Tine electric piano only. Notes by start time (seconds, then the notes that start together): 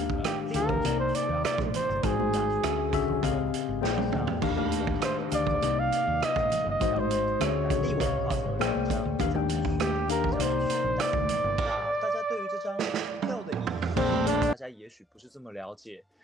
Already playing: D#3 D4 G4 F5
0.54 D#3 D4 G4 F5
0.84 C3 A#3 D#4 D5
2.03 G#3 D#4 F#4 C5
2.18 G#3 D#4 F#4 C5
2.63 D3 C#4 F#4 G#4 E5
2.93 D3 C#4 F#4 G#4 E5
3.22 C#3 C4 G4 D#5 F5
3.81 A#3 G#4 C5 D5 G5
4.41 D#3 D4 G4 F5
4.56 D#3 D4 G4 F5
5.31 D#3 D4 G4 F5
5.61 C3 A#3 D#4 D#5
6.80 G#3 D#4 F#4 C5
6.95 G#3 D#4 F#4 C5
7.40 D3 C#4 F#4 G#4 E5
7.70 D3 C#4 F#4 G#4 C#5
8.00 C3 C#3 G4 D#5 F5
8.59 A#3 G#4 C5 C#5 G5
8.68 D5
9.19 D#3 D4 G4 F5
9.34 D#3 D4 G4 G5
10.09 D#3 D4 G4 F5
10.38 C3 A#3 D#4 D5
13.96 A#3 G#4 C5 D5
14.26 A#3 G#4 C5 D5